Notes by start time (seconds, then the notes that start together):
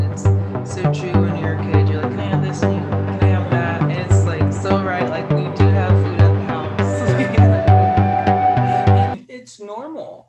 0.25 G2
0.55 B2
0.84 D3
1.14 G2
1.44 G2
1.74 G2
2.03 B2
2.33 D3
2.63 G2
2.92 G2
3.22 G2
3.52 B2
3.81 D3
4.11 G2
4.41 G2
4.70 G2
5.00 B2
5.30 D3
5.60 G2
5.89 G2
6.19 G2
6.49 B2
6.79 G2 D5
7.08 B2
7.38 G2 F#5
7.44 E5
7.68 G2 F#5
7.97 G2 G5
8.27 G2 F#5
8.57 B2 G5
8.87 G2